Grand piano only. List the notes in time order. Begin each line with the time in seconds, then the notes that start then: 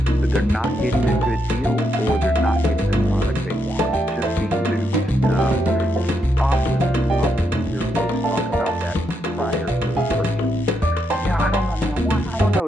0.07 F3 A#3 D4 D#4
0.64 A3 C#4 D#4 A5
0.79 C#5
0.94 F5
1.08 G#5
1.23 A5
1.65 A3 C4 D4 F5
1.80 E5
1.94 F5
2.09 G5
2.22 E5
2.36 F3 C4 E4 F5
2.46 G5
2.56 F5
2.65 E5
2.75 A#4
2.79 B4
2.93 A3 B3 F4
3.51 A3 D4 E4
3.80 A4 D5 E5 A5
3.89 F#5
3.93 G4 D5 E5 G5
4.23 E4 A4 C5 E5
4.52 F4 A#4 D5 F5
4.65 A3 A#3 F4
5.23 A#3 C#4 E4 A4 A5
5.38 G4 C#5 E5 G5
5.67 E4 A4 C5 E5
5.81 G3 A3 E4
5.95 F4 A4 C5 F5
6.52 G3 A3 E4 G4 C5 E5 G5
6.81 F4 C5 D5 F5
6.95 A#3 D4 D#4 F4
7.10 G4 D5 D#5 G5
7.25 F4 C5 D5 F5
7.53 A3 C#4 D#4
7.96 A#4 D5 F5 A#5
8.09 A3 C4 D4
8.24 A4 D5 F5 A5
8.52 A#4 D5 F5 A#5
8.68 A4 D5 F5 A5
9.24 G#3 D4 F4
9.40 G#4 E5 F5 G#5
9.68 F4 B4 D5 F5
9.97 G#4 E5 F5 G#5
10.11 E4 B4 E5
10.39 G3 C4 E4
10.82 D5 D6
11.10 C5 G5 A5 C6
11.39 D5 D6
11.53 C5 F#5 G#5 C6
11.96 F#3 A#3 C4 F4
12.40 G#4 D#5 F5 G#5
12.55 F#4 C5 D#5 F#5